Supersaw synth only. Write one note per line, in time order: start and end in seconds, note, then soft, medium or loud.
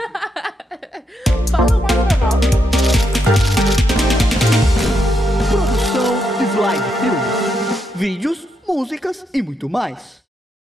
1.26 1.45 A#3 medium
1.26 1.45 F4 medium
1.26 1.45 A4 medium
1.26 1.45 C5 medium
1.26 1.45 D5 loud
1.59 1.87 A#3 medium
1.59 1.87 F4 medium
1.59 1.87 A4 medium
1.59 1.87 C5 medium
1.59 1.87 D5 loud
1.89 2.02 A#3 medium
1.89 2.02 F4 medium
1.89 2.02 A4 medium
1.89 2.02 C5 medium
1.89 2.02 F5 loud
2.21 2.50 C4 medium
2.21 2.50 G4 medium
2.21 2.50 A#4 medium
2.21 2.50 D5 medium
2.21 2.50 D#5 loud
2.52 2.70 C4 medium
2.52 2.70 G4 medium
2.52 2.70 A#4 medium
2.52 2.70 D5 medium
2.52 2.70 D#5 medium
2.73 2.92 C4 medium
2.73 2.92 G4 medium
2.73 2.92 A#4 medium
2.73 2.92 D5 medium
2.73 2.92 D#5 medium
2.94 3.13 G3 medium
2.94 3.13 G4 medium
2.94 3.13 A4 medium
2.94 3.13 A#4 medium
2.94 3.13 F5 loud
3.26 3.55 G3 medium
3.26 3.55 G4 medium
3.26 3.55 A4 medium
3.26 3.55 A#4 medium
3.26 3.55 F5 loud
3.57 3.70 G3 medium
3.57 3.70 G4 medium
3.57 3.70 A4 medium
3.57 3.70 A#4 medium
3.57 3.70 G5 loud
3.89 4.18 A3 medium
3.89 4.18 D#4 medium
3.89 4.18 G4 medium
3.89 4.18 C5 medium
3.89 4.18 G5 loud
4.20 4.38 A3 medium
4.20 4.38 D#4 medium
4.20 4.38 G4 medium
4.20 4.38 C5 medium
4.20 4.38 F5 medium
4.41 4.60 A3 medium
4.41 4.60 D#4 medium
4.41 4.60 G4 medium
4.41 4.60 C5 medium
4.41 4.60 F5 medium
4.62 7.72 G3 medium
4.62 7.72 G4 medium
4.62 7.72 A4 medium
4.62 7.72 A#4 medium
4.62 7.72 F5 medium